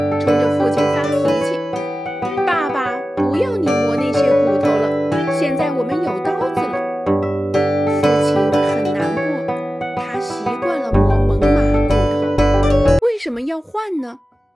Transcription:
Already playing: kora G2 D3 B3 E4 E5, steel-string acoustic guitar G4
0.11 kora A4
0.27 kora D3, steel-string acoustic guitar B4
0.44 kora B4
0.60 kora G4
0.77 kora D3, steel-string acoustic guitar B4
0.93 kora E5
1.04 steel-string acoustic guitar D5
1.12 steel-string acoustic guitar C#5
1.25 kora E3, steel-string acoustic guitar B4
1.41 kora C#5
1.73 kora B3, steel-string acoustic guitar G4
2.06 kora F#5
2.22 kora B3, steel-string acoustic guitar G4
2.37 kora G4
2.53 kora E4
2.69 kora B3
2.77 steel-string acoustic guitar F#4
2.85 kora C#5
3.17 kora G2
3.34 kora E5
3.66 kora D3, steel-string acoustic guitar D5
3.98 kora A4
4.14 kora D3, steel-string acoustic guitar C#5
4.31 kora B4
4.47 kora G4
4.63 kora D3, steel-string acoustic guitar B4
4.79 kora E5
5.12 kora E3, steel-string acoustic guitar G4
5.27 kora C#5
5.59 kora B3
5.75 steel-string acoustic guitar F#4
5.91 kora F#4
6.07 kora B3
6.25 kora G4
6.41 kora E4
6.57 kora B3
6.73 kora C#5
7.06 kora G2
7.22 kora E5
7.54 kora D3, steel-string acoustic guitar G4
7.87 kora A4
8.03 kora D3, steel-string acoustic guitar B4
8.19 kora B4
8.36 kora G4
8.52 kora D3, steel-string acoustic guitar B4
8.68 steel-string acoustic guitar G4, kora E5
8.85 steel-string acoustic guitar F#4
9.00 kora E3, steel-string acoustic guitar G4
9.17 kora C#5
9.48 kora B3
9.81 kora F#5
9.97 kora B3
10.14 kora G4
10.30 kora E4
10.46 kora B3
10.62 kora C#5
10.93 fingered electric bass G1, kora G2
11.10 kora G5
11.41 fingered electric bass G1, kora D3, steel-string acoustic guitar G4
11.74 kora A4
11.89 fingered electric bass G1, kora D3, steel-string acoustic guitar B4
12.22 kora B4
12.38 fingered electric bass G1, kora D3, steel-string acoustic guitar B4
12.54 kora G4
12.63 steel-string acoustic guitar D5
12.70 steel-string acoustic guitar C#5
12.85 fingered electric bass E1, kora E3, steel-string acoustic guitar B4

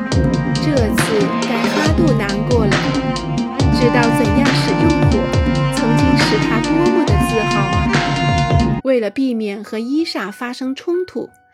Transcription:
Already playing: synth drone C4 C5 D#5
0.06 cello C4
0.12 wobble bass G#1, cello A#3, kick, closed hi-hat
0.24 high conga, low conga
0.34 closed hi-hat
0.55 closed hi-hat, high conga
0.77 wobble bass C2, kick, closed hi-hat
0.90 high conga
0.99 cello A#3, snare, clap, closed hi-hat, reverse cymbal
1.11 low conga
1.21 closed hi-hat, low conga
1.33 high conga
1.42 cross-stick, closed hi-hat
1.55 cross-stick
1.64 cello G#3, cross-stick, closed hi-hat, high conga
1.77 cross-stick
1.86 wobble bass G1, synth drone F4 A#4 G5, kick, closed hi-hat
1.98 high conga, low conga
2.08 closed hi-hat
2.29 cello A#3, closed hi-hat, high conga
2.51 wobble bass G#1, kick, closed hi-hat
2.64 high conga
2.72 cello C4, snare, clap, closed hi-hat
2.85 low conga
2.94 closed hi-hat, low conga
3.07 high conga
3.16 cello A#3, closed hi-hat
3.37 closed hi-hat, high conga
3.60 wobble bass G1, cello D4, kick, closed hi-hat
3.72 high conga, low conga
3.81 closed hi-hat
4.03 closed hi-hat, high conga
4.25 wobble bass G1, kick, closed hi-hat
4.37 high conga
4.46 cello D4, snare, clap, closed hi-hat
4.59 low conga
4.68 closed hi-hat, low conga
4.81 kick, high conga
4.90 wobble bass G1, closed hi-hat
5.03 kick
5.11 cello C4, closed hi-hat, high conga
5.33 wobble bass G1, kick, closed hi-hat
5.46 high conga, low conga
5.55 closed hi-hat
5.77 cello D4, closed hi-hat, high conga
5.99 wobble bass G#1, kick, closed hi-hat
6.12 high conga
6.20 cello D#4, snare, clap, closed hi-hat
6.34 low conga
6.42 closed hi-hat, low conga
6.54 high conga
6.64 cello D4, closed hi-hat
6.86 closed hi-hat, high conga
7.07 wobble bass G1, cello F4, kick, closed hi-hat
7.20 high conga, low conga
7.29 closed hi-hat
7.51 closed hi-hat, high conga
7.73 wobble bass G1, kick, closed hi-hat
7.85 cello G4, high conga
7.94 cello F4, snare, clap, closed hi-hat
8.07 low conga
8.16 closed hi-hat, low conga
8.29 kick, high conga
8.38 closed hi-hat
8.51 kick
8.60 cello G#3, closed hi-hat, high conga

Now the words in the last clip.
这次该哈杜难过了，知道怎样使用火。曾经使他多么的自豪啊！为了避免和伊莎发生冲突，